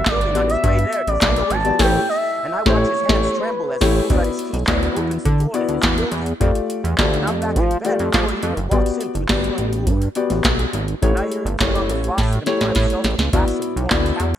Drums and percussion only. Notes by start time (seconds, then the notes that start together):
0.06 kick, snare, clap, closed hi-hat
0.21 closed hi-hat
0.35 closed hi-hat
0.50 closed hi-hat
0.64 kick, closed hi-hat
0.79 closed hi-hat
0.93 closed hi-hat
1.07 closed hi-hat
1.21 kick, snare, clap, closed hi-hat
1.36 closed hi-hat
1.50 closed hi-hat
1.65 closed hi-hat
1.79 kick, snare, crash
2.66 kick, snare
3.09 kick, snare
3.81 kick, snare, crash
4.10 kick, closed hi-hat
4.24 closed hi-hat
4.39 closed hi-hat
4.54 closed hi-hat
4.67 kick, snare, clap, closed hi-hat
4.83 closed hi-hat
4.96 closed hi-hat
5.11 closed hi-hat
5.25 kick, closed hi-hat
5.40 closed hi-hat
5.54 closed hi-hat
5.69 closed hi-hat
5.83 kick, snare, clap, closed hi-hat
5.98 closed hi-hat
6.12 closed hi-hat
6.26 closed hi-hat
6.41 kick, closed hi-hat
6.55 closed hi-hat
6.70 closed hi-hat
6.85 closed hi-hat
6.98 kick, snare, clap, closed hi-hat
7.14 closed hi-hat
7.27 closed hi-hat
7.42 closed hi-hat
7.56 kick, closed hi-hat
7.71 closed hi-hat
7.85 closed hi-hat
7.99 closed hi-hat
8.13 kick, snare, clap, closed hi-hat
8.28 closed hi-hat
8.43 closed hi-hat
8.57 closed hi-hat
8.71 kick, closed hi-hat
8.86 closed hi-hat
9.01 closed hi-hat
9.15 closed hi-hat
9.29 kick, snare, clap, closed hi-hat
9.44 closed hi-hat
9.58 closed hi-hat
9.73 closed hi-hat
9.87 kick, closed hi-hat
10.02 closed hi-hat
10.15 closed hi-hat
10.30 closed hi-hat
10.44 kick, snare, clap, closed hi-hat
10.59 closed hi-hat
10.73 closed hi-hat
10.88 closed hi-hat
11.02 kick, closed hi-hat
11.17 closed hi-hat
11.32 closed hi-hat
11.47 closed hi-hat
11.60 kick, snare, clap, closed hi-hat
11.75 closed hi-hat
11.89 closed hi-hat
12.04 closed hi-hat
12.18 kick, snare, closed hi-hat
12.33 closed hi-hat
12.46 snare, closed hi-hat
12.61 snare, closed hi-hat
12.75 kick, snare, closed hi-hat
12.90 closed hi-hat
13.04 snare, closed hi-hat
13.19 snare, closed hi-hat
13.33 kick, closed hi-hat
13.48 closed hi-hat
13.62 closed hi-hat
13.77 closed hi-hat
13.90 kick, snare, clap, closed hi-hat
14.06 closed hi-hat
14.20 closed hi-hat